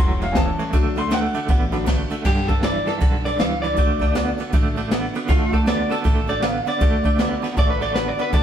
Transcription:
Already playing: upright bass E1, clean electric guitar A2, steel-string acoustic guitar G3, upright piano G3 B3 C#4 C6
0.00 clean electric guitar F#3, steel-string acoustic guitar C#4 G4 A4
0.21 clean electric guitar A2 F#3, steel-string acoustic guitar G3 C#4 G4 A4, upright piano F5, ride
0.32 steel-string acoustic guitar A2, upright piano G#5, kick, snare, ride
0.36 clean electric guitar A2 E3, steel-string acoustic guitar E3 G3 C#4 G4 A4, upright piano A5
0.59 clean electric guitar A2 E3, steel-string acoustic guitar G3 C#4 G4 A4, ride
0.73 upright bass D2, clean electric guitar D3 A3, steel-string acoustic guitar D3 A3 D4 F#4 A4, upright piano F#3 A3 D4, kick, ride
0.96 clean electric guitar D3 A3, steel-string acoustic guitar D4 F#4 A4, upright piano C6, ride
1.10 steel-string acoustic guitar D3 A3 D4 F#4 A4, clean electric guitar D3 A3, upright piano F#5, snare, ride
1.34 clean electric guitar D3 A3, steel-string acoustic guitar D4 F#4 A4, ride
1.48 upright bass A1, clean electric guitar D3 B3, steel-string acoustic guitar A3 D4 F#4 A4, kick, ride
1.72 clean electric guitar D3 B3, upright piano F#3 A3 D4, steel-string acoustic guitar D4 F#4 A4, ride
1.86 steel-string acoustic guitar D3 A3 D4 F#4 A4, clean electric guitar D3 A3, kick, snare, ride
2.10 clean electric guitar D3 A3, steel-string acoustic guitar D4 F#4 A4, ride
2.25 upright bass G1, clean electric guitar G2 D3 G4, steel-string acoustic guitar G3 D4 G4 B4, kick, crash
2.48 clean electric guitar G2 D3 A4, steel-string acoustic guitar D4 G4 B4, kick, ride
2.63 clean electric guitar G2 E3 D5, steel-string acoustic guitar G3 D4 G4 B4, snare, ride
2.86 clean electric guitar G2 E3 A4, steel-string acoustic guitar D4 G4 B4, snare, ride
3.01 upright bass B1, clean electric guitar G2 D3, steel-string acoustic guitar G3 D4 G4 B4, kick, ride
3.25 clean electric guitar G2 D3 D5, steel-string acoustic guitar D4 G4 B4, ride
3.39 upright bass C#2, clean electric guitar G2 E3 F5, steel-string acoustic guitar G3 D4 G4 B4, snare, ride
3.62 clean electric guitar G2 E3 D5, steel-string acoustic guitar D4 G4 B4, ride
3.77 upright bass D2, steel-string acoustic guitar D3 A3 D4 F#4 A4, clean electric guitar D3 A3, kick, ride
3.99 clean electric guitar D3 A3, steel-string acoustic guitar D4 F#4 A4, kick, ride
4.15 clean electric guitar D3 B3, steel-string acoustic guitar A3 D4 F#4 A4, snare, ride
4.38 clean electric guitar D3 B3, steel-string acoustic guitar D4 F#4 A4, ride
4.53 upright bass A1, steel-string acoustic guitar D3 A3 D4 F#4 A4, clean electric guitar D3 A3, kick, ride
4.76 clean electric guitar D3 A3, steel-string acoustic guitar D4 F#4 A4, ride
4.91 clean electric guitar D3 B3, steel-string acoustic guitar A3 D4 F#4 A4, snare, ride
5.14 clean electric guitar D3 B3, steel-string acoustic guitar D4 F#4 A4, ride
5.28 upright bass D2, steel-string acoustic guitar D3 A3 D4 F#4 A4, clean electric guitar D3 A3 F4, kick, ride
5.53 clean electric guitar D3 A3 A4, steel-string acoustic guitar D4 F#4 A4, kick, ride
5.66 clean electric guitar D3 B3 D5, steel-string acoustic guitar A3 D4 F#4 A4, snare, ride
5.90 clean electric guitar D3 B3 A4, steel-string acoustic guitar D4 F#4 A4, ride
6.04 upright bass A1, steel-string acoustic guitar D3 A3 D4 F#4 A4, clean electric guitar D3 A3, kick, ride
6.27 clean electric guitar D3 A3 D5, steel-string acoustic guitar D4 F#4 A4, ride
6.42 clean electric guitar D3 B3 F5, steel-string acoustic guitar F#4 A4, snare, ride
6.66 clean electric guitar D3 B3 D5, steel-string acoustic guitar D4 F#4 A4, ride
6.80 upright bass D2, steel-string acoustic guitar D3 A3 D4 F#4 A4, clean electric guitar D3 A3, kick, ride
7.04 clean electric guitar D3 A3, steel-string acoustic guitar D4 F#4 A4, kick, ride
7.18 clean electric guitar D3 B3, steel-string acoustic guitar A3 D4 F#4 A4, snare, ride
7.42 clean electric guitar D3 B3, steel-string acoustic guitar D4 F#4 A4, snare, ride
7.57 upright bass A1, steel-string acoustic guitar D3 A3 D4 F#4 A4, clean electric guitar D3 A3 D5, kick, ride
7.70 clean electric guitar B4
7.81 clean electric guitar D3 A3 D5, steel-string acoustic guitar D4 F#4 A4, ride
7.94 clean electric guitar D3 B3 B4, steel-string acoustic guitar A3 D4 F#4 A4, snare, ride
8.08 clean electric guitar D5
8.19 clean electric guitar D3 B3 B4, steel-string acoustic guitar D4 F#4 A4, ride
8.33 upright bass D2, steel-string acoustic guitar D3 A3 D4 F#4 A4, clean electric guitar D3 A3 D5, upright piano D5 F#5 A5, kick, ride

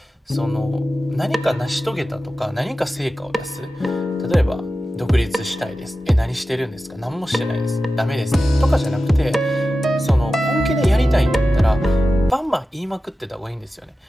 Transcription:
0.30 tine electric piano C#3 C#4 D#4
0.36 tine electric piano E4 B4
1.34 cross-stick
3.35 cross-stick
3.80 tine electric piano F#3 C#4 E4
3.85 tine electric piano G#4 A#4, cross-stick
4.34 kick
5.09 kick
5.35 cross-stick
6.09 kick
7.32 tine electric piano A#2 A#3 D4 G#4 B4, cross-stick
7.42 tine electric piano C5
7.84 cross-stick
8.32 sub bass C#2, tine electric piano C#3 C#4 D#4 E4 B4, ambient pad C#3 E3 G#3 B3, kick, closed hi-hat, crash
8.84 closed hi-hat
9.09 kick
9.34 grand piano C#5, cross-stick, closed hi-hat
9.83 grand piano D#5, closed hi-hat
10.09 kick
10.33 grand piano E5, closed hi-hat
10.59 sub bass B1
10.82 sub bass B1, tine electric piano C#3 B3 C#4 E4 F4, kick, closed hi-hat
10.92 tine electric piano F#4
11.26 grand piano C5
11.33 sub bass G#1, grand piano C#5, cross-stick, closed hi-hat
11.59 kick
11.82 sub bass F#1, ambient pad C#3 F#3 A#4, tine electric piano F#3 C#4 E4 G#4 A#4, cross-stick

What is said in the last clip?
その何か成し遂げたとか何か成果を出す。例えば独立したいです。え何してるんですか？何もしてないです。ダメですね。とかじゃなくてその本気でやりたいんだったらバンバン言いまくってた方がいいんですよね。